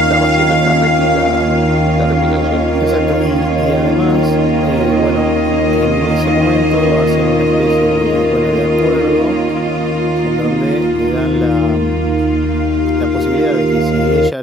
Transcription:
Already playing: D#2 D#3 A#3 C#4 F4 C#5 F5
4.30 D#5
9.00 D#2 D#3
11.88 F5

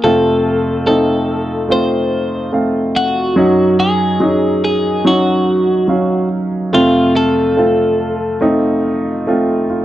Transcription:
0.04 F2 C3 A3 C4 F4 A4
0.86 A3 C4 D#4 A4
1.69 A3 C4 F4 C5
2.52 A3 C4 F5
2.96 F#4
3.36 F#2 F#3 C#4 D#4
3.80 G#4
4.20 F#3 C#4 D#4
4.65 G#4
5.05 F#3 C#4 D#4 F#4
5.88 F#3 C#4 F5
6.73 F2 C3 A3 C4 F4
7.16 A4
7.57 A3 C4 F4
8.41 A3 C4 D#4
9.27 A3 C4 F4
9.70 F4

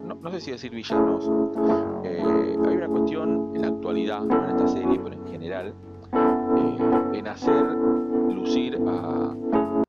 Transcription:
Already playing: F#1
0.90 A3 C#4 E4 G#4
1.55 A3 C#4 E4 G#4
1.69 F#1 A3 C#4 E4 G#4
2.19 A3 C#4 E4
2.25 G#4
4.30 F#1 B3 C#4 E4 A4
4.82 B3 C#4 E4 F#4
6.13 B3 C#4 E4 A4
6.60 A1
6.78 B3 C#4 E4 A4
6.92 F#1 B3 C#4 E4 A4
7.42 B3 C#4 E4
7.48 A4
8.75 G#1
9.52 F#1 A3 C#4 E4 G#4

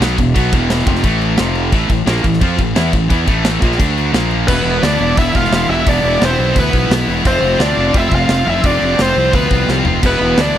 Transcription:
0.00 B1 B2 F#3 B3, snare, crash
0.18 E1 E2 B2, kick, crash
0.34 B1 B2 F#3 B3, kick, crash
0.51 E1 E2 B2 E3, kick, crash
0.70 snare, crash
0.79 snare
0.86 F1 F2 C3 F3, kick, crash
0.96 snare
1.03 A1 A2 E3 A3, kick, crash
1.21 crash
1.37 F1 F2 C3 F3, snare, crash
1.55 crash
1.72 A1 A2 E3 A3, kick, crash
1.90 A1 A2 E3, kick, crash
2.06 A#1 A#2 F3 A#3, snare, crash
2.17 snare
2.24 A1 A2 E3, kick, crash
2.33 snare
2.41 F2 F3 C4 F4, kick, crash
2.59 A1 A2 E3, kick, crash
2.75 E2 E3 B3 E4, snare, crash
2.93 A1 A2 E3, kick, crash
3.10 E2 E3 B3 E4, kick, crash
3.27 A1 A2 E3 A3, kick, crash
3.44 snare, crash
3.61 A#1 A#2 F3 A#3, kick, crash
3.72 snare
3.78 D2 D3 A3 D4, kick, crash
3.98 crash
4.13 A#1 A#2 F3 A#3, snare, crash
4.31 crash
4.47 E1 E2 B2 E3 B3 E4 B4, kick, crash
4.56 B3 E4
4.63 E1 B3 E4
4.71 B3 E4
4.78 B3 E4
4.82 D2 B3 D4 E4 D5, snare, open hi-hat
4.92 B3 E4
5.00 E1 B3 E4
5.08 B3 E4
5.17 E1 B3 E4 E5, kick, open hi-hat
5.24 B3 E4
5.31 E1 B3 E4
5.35 B3 F4 F5, kick
5.40 E4
5.45 B3 E4, snare
5.51 E1 B3, snare, open hi-hat
5.55 E4
5.60 B3 E4
5.68 E1 E2 B2 E3 B3 E4 E5
5.75 B3 E4
5.85 E1 E2 B2 B3 D4 E4, kick, open hi-hat
5.89 E3 B3 D5
5.94 E4
6.01 E1 B3 E4
6.08 B3 E4
6.17 B3 E4
6.21 E1 B3 C4 E4 C5, snare, open hi-hat
6.31 B3 E4
6.38 B1 B3 E4
6.46 B3 E4
6.54 D2 B3 E4, kick, open hi-hat
6.59 B3 B4
6.63 E4
6.69 B3 E4, kick
6.73 B1
6.78 B3 E4
6.85 B3 E4
6.90 B1 B3, snare, open hi-hat
6.94 E4
7.01 B3 E4
7.06 E1 E2 B2 E3 B3 E4
7.15 B3 E4
7.22 F1 F2 C3 F3 C4 F4, kick, open hi-hat
7.27 C4 C5
7.32 C4 F4
7.39 F1 C4 F4
7.47 C4 F4
7.54 C4 F4
7.59 D2 C4 D4 F4 D5, snare, open hi-hat
7.70 C4 F4
7.77 F1 C4 F4
7.86 C4 F4
7.93 F1 C4 E4 F4 E5, kick, open hi-hat
8.01 C4 F4
8.09 F1 C4 F4, kick
8.15 C4 F4 F5
8.23 C4 F4
8.29 F1 C4 F4, snare, open hi-hat
8.39 C4 F4
8.44 F1 F2 C3 F3 C4 E4 F4
8.50 C4 E5
8.55 F4
8.62 F1 F2 C3 F3 C4 D4 F4 D5, kick, open hi-hat
8.70 C4 F4
8.78 F1 C4 F4
8.86 C4 F4
8.93 C4 F4
8.99 F1 C4 F4 C5, snare, open hi-hat
9.08 C4 F4, snare
9.16 C2 C4 F4
9.24 C4 F4
9.32 D2 B3 C4 F4 B4, kick, open hi-hat
9.40 C4 F4
9.47 C2 C4 F4, kick
9.56 C4 F4
9.63 C4 F4
9.68 C2 C4 F4, snare
9.78 C4 F4
9.83 F1 F2 C3 F3 C4 F4, floor tom
9.95 C4 F4
10.01 E1 E2 B2 E3 B3 E4, kick, crash
10.05 B3 B4
10.10 B3 E4
10.18 E1 B3 E4
10.26 B3 E4
10.33 B3 E4
10.37 D2 B3 D4 E4 D5, snare, open hi-hat
10.49 B3 E4
10.55 E1

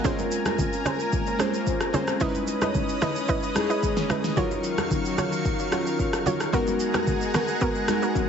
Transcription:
Already playing: D#5
0.04 G#3 A#3 C4 C#4 F4 G#4 A#4 C5 G#5 A#5, kick, low conga, shaker
0.19 high conga, shaker
0.31 shaker
0.46 cross-stick, high conga, shaker
0.58 kick, low conga, shaker
0.73 shaker
0.85 C#4 G#4 C5, cross-stick, high conga, low conga, shaker
1.00 shaker
1.13 kick, shaker
1.27 shaker
1.39 G#3 C4 C#4 F4 G#4 C5, cross-stick, high conga, shaker
1.54 shaker
1.67 kick, shaker
1.80 cross-stick, shaker
1.93 G#3 C4 C#4 F4 G#4 C5, high conga, low conga, shaker
2.08 cross-stick, shaker
2.20 G#3 C#4 D#4 E4 A#4 B4 D#5 D#6, kick, low conga, shaker
2.29 B4
2.35 high conga, shaker
2.47 shaker
2.62 E4 B4 D#5, cross-stick, high conga, shaker
2.75 kick, low conga, shaker
2.89 shaker
3.02 E4 B4 D#5, cross-stick, snare, high conga, low conga, shaker
3.16 shaker
3.29 E4 B4 D#5, kick, shaker
3.43 shaker
3.55 G#3 C#4 D#4 E4 G#4, cross-stick, high conga, shaker
3.70 E4 B4 D#5, shaker
3.83 kick, shaker
3.97 snare, shaker
4.09 G#3 C#4 D#4 E4 B4 D#5, cross-stick, high conga, low conga, shaker
4.24 snare, shaker
4.36 D#3 F#3 C#4 D#4 F4 F#4 A#4 C#5 F5 C#6, kick, low conga, shaker
4.51 high conga, shaker
4.64 shaker
4.78 cross-stick, high conga, shaker
4.91 kick, low conga, shaker
5.05 shaker
5.18 F4 F#4 C#5, cross-stick, high conga, low conga, shaker
5.32 shaker
5.45 kick, shaker
5.59 shaker
5.71 F#3 C#4 D#4 F4 F#4 A#4 C#5, cross-stick, high conga, shaker
5.87 shaker
5.99 kick, shaker
6.13 cross-stick, shaker
6.25 F#3 C#4 D#4 F4 F#4 A#4 C#5, high conga, low conga, shaker
6.40 cross-stick, shaker
6.52 G#3 B3 D#4 F#4 A#4 F#5 G#5 A#5, kick, low conga, shaker
6.67 high conga, shaker
6.80 shaker
6.94 B3 F#4 A#4, cross-stick, high conga, shaker
7.07 kick, low conga, shaker
7.21 shaker
7.34 B3 F#4 A#4, cross-stick, snare, high conga, low conga, shaker
7.48 shaker
7.61 B3 F#4 A#4, kick, shaker
7.75 shaker
7.88 G#3 B3 D#4 F#4 A#4, cross-stick, high conga, shaker
8.02 B3 F#4 A#4, shaker
8.15 kick, high tom, shaker

